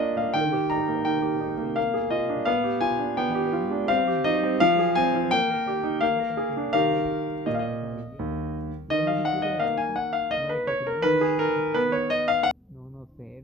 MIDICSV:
0, 0, Header, 1, 2, 480
1, 0, Start_track
1, 0, Key_signature, -3, "major"
1, 0, Tempo, 708383
1, 234, Time_signature, 3, 2, 24, 8
1, 3589, Tempo, 722892
1, 5989, Tempo, 710059
1, 5990, Key_signature, -6, "minor"
1, 8423, End_track
2, 0, Start_track
2, 0, Title_t, "Grand piano"
2, 0, Program_c, 0, 0
2, 0, Control_c, 0, 64, 127
2, 0, Note_on_c, 0, 58, 43
2, 0, Note_on_c, 0, 62, 32
2, 0, Note_on_c, 0, 65, 32
2, 0, Note_on_c, 0, 74, 49
2, 0, Note_on_c, 0, 75, 52
2, 105, Note_off_c, 0, 58, 0
2, 109, Note_off_c, 0, 75, 0
2, 115, Note_on_c, 0, 58, 31
2, 115, Note_on_c, 0, 77, 49
2, 185, Note_off_c, 0, 62, 0
2, 227, Note_on_c, 0, 79, 74
2, 234, Note_on_c, 0, 51, 54
2, 235, Note_off_c, 0, 58, 0
2, 236, Note_off_c, 0, 77, 0
2, 243, Control_c, 0, 64, 0
2, 249, Note_off_c, 0, 74, 0
2, 251, Note_off_c, 0, 65, 0
2, 356, Note_on_c, 0, 67, 36
2, 361, Control_c, 0, 64, 127
2, 472, Note_on_c, 0, 82, 60
2, 473, Note_off_c, 0, 79, 0
2, 478, Note_on_c, 0, 63, 37
2, 549, Note_off_c, 0, 67, 0
2, 597, Note_on_c, 0, 58, 36
2, 671, Note_off_c, 0, 63, 0
2, 710, Note_off_c, 0, 51, 0
2, 710, Note_on_c, 0, 79, 59
2, 716, Note_off_c, 0, 82, 0
2, 720, Note_on_c, 0, 51, 40
2, 791, Note_off_c, 0, 58, 0
2, 826, Note_on_c, 0, 67, 35
2, 951, Note_on_c, 0, 63, 32
2, 1026, Note_off_c, 0, 67, 0
2, 1067, Note_on_c, 0, 58, 38
2, 1149, Note_off_c, 0, 63, 0
2, 1185, Note_off_c, 0, 58, 0
2, 1188, Note_off_c, 0, 51, 0
2, 1191, Note_on_c, 0, 77, 62
2, 1195, Note_on_c, 0, 58, 45
2, 1197, Note_off_c, 0, 79, 0
2, 1206, Control_c, 0, 64, 0
2, 1313, Note_on_c, 0, 68, 33
2, 1324, Control_c, 0, 64, 127
2, 1426, Note_on_c, 0, 75, 57
2, 1430, Note_on_c, 0, 65, 37
2, 1436, Note_off_c, 0, 77, 0
2, 1509, Note_off_c, 0, 68, 0
2, 1555, Note_on_c, 0, 62, 36
2, 1627, Note_off_c, 0, 65, 0
2, 1663, Note_off_c, 0, 58, 0
2, 1663, Note_on_c, 0, 77, 78
2, 1671, Note_on_c, 0, 59, 56
2, 1672, Note_off_c, 0, 75, 0
2, 1677, Note_off_c, 0, 62, 0
2, 1685, Control_c, 0, 64, 0
2, 1787, Note_on_c, 0, 67, 35
2, 1808, Control_c, 0, 64, 127
2, 1901, Note_on_c, 0, 80, 73
2, 1905, Note_on_c, 0, 65, 40
2, 1910, Note_off_c, 0, 77, 0
2, 1984, Note_off_c, 0, 67, 0
2, 2025, Note_on_c, 0, 62, 35
2, 2103, Note_off_c, 0, 65, 0
2, 2140, Note_off_c, 0, 59, 0
2, 2149, Note_off_c, 0, 80, 0
2, 2149, Note_on_c, 0, 79, 61
2, 2150, Note_on_c, 0, 59, 49
2, 2223, Note_off_c, 0, 62, 0
2, 2269, Note_on_c, 0, 67, 39
2, 2391, Note_on_c, 0, 65, 43
2, 2465, Note_off_c, 0, 67, 0
2, 2515, Note_on_c, 0, 62, 40
2, 2585, Note_off_c, 0, 65, 0
2, 2618, Note_off_c, 0, 59, 0
2, 2630, Note_on_c, 0, 77, 78
2, 2632, Note_off_c, 0, 79, 0
2, 2635, Note_off_c, 0, 62, 0
2, 2635, Note_on_c, 0, 60, 49
2, 2642, Control_c, 0, 64, 0
2, 2761, Note_on_c, 0, 67, 41
2, 2768, Control_c, 0, 64, 127
2, 2872, Note_off_c, 0, 77, 0
2, 2876, Note_on_c, 0, 75, 73
2, 2880, Note_on_c, 0, 63, 45
2, 2948, Note_off_c, 0, 67, 0
2, 2994, Note_off_c, 0, 60, 0
2, 3004, Note_on_c, 0, 60, 45
2, 3067, Note_off_c, 0, 63, 0
2, 3113, Note_off_c, 0, 75, 0
2, 3118, Note_off_c, 0, 60, 0
2, 3119, Control_c, 0, 64, 0
2, 3119, Note_on_c, 0, 77, 96
2, 3123, Note_on_c, 0, 53, 69
2, 3236, Control_c, 0, 64, 127
2, 3245, Note_on_c, 0, 68, 45
2, 3354, Note_off_c, 0, 77, 0
2, 3357, Note_on_c, 0, 80, 87
2, 3364, Note_on_c, 0, 60, 49
2, 3429, Note_off_c, 0, 68, 0
2, 3490, Note_on_c, 0, 65, 47
2, 3549, Note_off_c, 0, 60, 0
2, 3582, Note_off_c, 0, 53, 0
2, 3594, Note_off_c, 0, 80, 0
2, 3598, Note_on_c, 0, 79, 88
2, 3599, Control_c, 0, 64, 0
2, 3600, Note_off_c, 0, 65, 0
2, 3605, Note_on_c, 0, 58, 59
2, 3709, Control_c, 0, 64, 127
2, 3725, Note_on_c, 0, 70, 44
2, 3839, Note_on_c, 0, 67, 41
2, 3907, Note_off_c, 0, 70, 0
2, 3946, Note_on_c, 0, 63, 44
2, 4023, Note_off_c, 0, 67, 0
2, 4057, Note_off_c, 0, 58, 0
2, 4060, Note_on_c, 0, 77, 72
2, 4065, Note_off_c, 0, 63, 0
2, 4068, Note_off_c, 0, 79, 0
2, 4071, Control_c, 0, 64, 0
2, 4072, Note_on_c, 0, 58, 58
2, 4187, Note_on_c, 0, 70, 40
2, 4197, Control_c, 0, 64, 127
2, 4303, Note_on_c, 0, 68, 37
2, 4376, Note_off_c, 0, 70, 0
2, 4432, Note_on_c, 0, 62, 38
2, 4494, Note_off_c, 0, 68, 0
2, 4530, Note_off_c, 0, 77, 0
2, 4532, Note_off_c, 0, 58, 0
2, 4539, Note_on_c, 0, 77, 80
2, 4544, Note_on_c, 0, 70, 39
2, 4546, Note_on_c, 0, 51, 50
2, 4546, Note_on_c, 0, 67, 37
2, 4547, Note_off_c, 0, 62, 0
2, 4552, Control_c, 0, 64, 0
2, 4668, Control_c, 0, 64, 127
2, 4883, Note_off_c, 0, 51, 0
2, 4930, Note_off_c, 0, 70, 0
2, 4931, Note_off_c, 0, 67, 0
2, 5024, Note_off_c, 0, 77, 0
2, 5026, Note_on_c, 0, 75, 46
2, 5028, Note_on_c, 0, 46, 40
2, 5034, Control_c, 0, 64, 0
2, 5073, Note_off_c, 0, 75, 0
2, 5082, Note_on_c, 0, 77, 39
2, 5114, Note_on_c, 0, 75, 43
2, 5125, Note_off_c, 0, 77, 0
2, 5366, Note_off_c, 0, 46, 0
2, 5511, Note_on_c, 0, 39, 36
2, 5748, Note_off_c, 0, 75, 0
2, 5847, Note_off_c, 0, 39, 0
2, 5983, Note_on_c, 0, 51, 47
2, 5983, Note_on_c, 0, 75, 70
2, 6097, Note_on_c, 0, 77, 52
2, 6107, Note_off_c, 0, 75, 0
2, 6132, Control_c, 0, 64, 127
2, 6218, Note_on_c, 0, 78, 66
2, 6224, Note_off_c, 0, 77, 0
2, 6334, Note_on_c, 0, 75, 57
2, 6345, Note_off_c, 0, 78, 0
2, 6452, Note_on_c, 0, 77, 59
2, 6455, Note_on_c, 0, 58, 36
2, 6463, Note_off_c, 0, 75, 0
2, 6478, Control_c, 0, 64, 0
2, 6573, Note_on_c, 0, 80, 59
2, 6582, Note_off_c, 0, 77, 0
2, 6696, Note_on_c, 0, 78, 56
2, 6703, Note_off_c, 0, 80, 0
2, 6811, Note_on_c, 0, 77, 59
2, 6825, Note_off_c, 0, 78, 0
2, 6934, Note_on_c, 0, 75, 70
2, 6942, Note_off_c, 0, 77, 0
2, 7059, Note_on_c, 0, 71, 54
2, 7064, Note_off_c, 0, 75, 0
2, 7181, Note_on_c, 0, 73, 66
2, 7186, Note_off_c, 0, 71, 0
2, 7307, Note_off_c, 0, 73, 0
2, 7310, Note_on_c, 0, 70, 59
2, 7402, Note_off_c, 0, 51, 0
2, 7418, Note_on_c, 0, 71, 86
2, 7424, Note_off_c, 0, 58, 0
2, 7426, Note_on_c, 0, 51, 55
2, 7431, Note_off_c, 0, 70, 0
2, 7544, Note_off_c, 0, 71, 0
2, 7545, Note_on_c, 0, 68, 59
2, 7549, Control_c, 0, 64, 127
2, 7664, Note_on_c, 0, 70, 74
2, 7667, Note_off_c, 0, 68, 0
2, 7904, Note_on_c, 0, 71, 77
2, 7907, Note_off_c, 0, 70, 0
2, 7912, Note_on_c, 0, 59, 46
2, 7919, Control_c, 0, 64, 0
2, 8025, Note_on_c, 0, 73, 63
2, 8027, Note_off_c, 0, 71, 0
2, 8145, Note_on_c, 0, 75, 72
2, 8147, Note_off_c, 0, 73, 0
2, 8265, Note_on_c, 0, 77, 78
2, 8268, Note_off_c, 0, 75, 0
2, 8370, Note_on_c, 0, 78, 79
2, 8387, Note_off_c, 0, 77, 0
2, 8423, Note_off_c, 0, 51, 0
2, 8423, Note_off_c, 0, 59, 0
2, 8423, Note_off_c, 0, 78, 0
2, 8423, End_track
0, 0, End_of_file